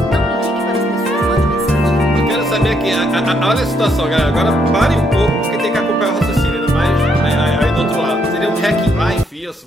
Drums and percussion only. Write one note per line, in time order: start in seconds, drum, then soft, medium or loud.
0.12 kick loud
0.12 shaker soft
0.42 closed hi-hat loud
0.42 shaker medium
0.60 shaker medium
0.74 cross-stick medium
0.74 shaker medium
1.05 closed hi-hat medium
1.05 shaker medium
1.21 kick medium
1.21 shaker medium
1.37 kick loud
1.37 shaker soft
1.68 closed hi-hat loud
1.68 shaker medium
1.85 shaker medium
2.00 shaker soft
2.15 cross-stick medium
2.30 closed hi-hat medium
2.30 shaker medium
2.47 shaker medium
2.62 kick loud
2.62 shaker medium
2.93 closed hi-hat loud
2.93 shaker medium
3.10 shaker medium
3.25 cross-stick medium
3.25 shaker soft
3.55 kick medium
3.55 closed hi-hat medium
3.55 shaker medium
3.71 shaker medium
3.87 kick loud
3.87 shaker medium
4.18 kick loud
4.18 closed hi-hat medium
4.18 shaker medium
4.35 shaker medium
4.50 shaker medium
4.66 cross-stick medium
4.81 closed hi-hat medium
4.81 shaker medium
4.97 shaker medium
5.12 kick loud
5.12 shaker medium
5.28 high conga medium
5.28 low conga medium
5.43 closed hi-hat medium
5.43 shaker loud
5.60 shaker medium
5.74 cross-stick medium
5.74 high conga medium
5.74 shaker medium
6.05 closed hi-hat medium
6.05 shaker medium
6.21 kick medium
6.21 high conga medium
6.21 shaker medium
6.37 kick loud
6.37 shaker soft
6.67 closed hi-hat medium
6.67 high conga medium
6.67 shaker medium
6.85 shaker medium
7.00 shaker soft
7.15 cross-stick medium
7.15 high conga medium
7.30 closed hi-hat medium
7.30 shaker medium
7.47 shaker medium
7.62 kick loud
7.62 shaker medium
7.77 high conga medium
7.77 low conga medium
7.93 closed hi-hat medium
7.93 shaker medium
8.09 shaker medium
8.24 cross-stick medium
8.24 high conga medium
8.24 shaker medium
8.56 closed hi-hat medium
8.56 shaker medium
8.71 high conga medium
8.71 shaker medium
8.87 kick loud
8.87 shaker medium
9.17 kick loud
9.17 closed hi-hat loud
9.17 high conga medium
9.17 shaker medium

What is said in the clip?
Não ligue para as pessoas, mande mensagem. Eu quero saber aqui, a- a- a- olha a situação, galera. Agora parem um pouco porque tem que acompanhar o raciocínio, ainda mais aí, do outro lado. Seria um hacking life isso.